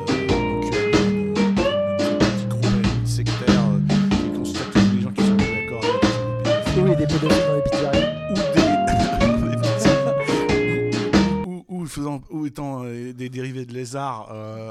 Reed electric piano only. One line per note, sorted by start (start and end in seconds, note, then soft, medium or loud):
0.29 0.67 G#3 medium
0.29 0.67 C4 soft
0.29 0.67 D4 medium
0.29 0.67 F4 medium
1.98 2.18 G#3 medium
1.98 2.18 C4 medium
1.98 2.18 D4 medium
1.98 2.18 F4 medium
4.11 4.49 G#3 medium
4.11 4.50 C4 soft
4.11 4.50 D4 medium
4.11 4.50 F4 medium
5.17 5.37 A3 medium
5.17 5.37 C4 medium
5.17 5.37 D#4 soft
5.17 5.37 A4 medium
8.58 9.56 A#3 medium
8.58 9.56 C#4 medium
8.58 9.56 F4 soft
8.58 9.56 G4 medium
10.28 11.09 C4 medium
10.28 11.09 D4 medium
10.28 11.10 F4 medium
10.28 11.10 G#4 medium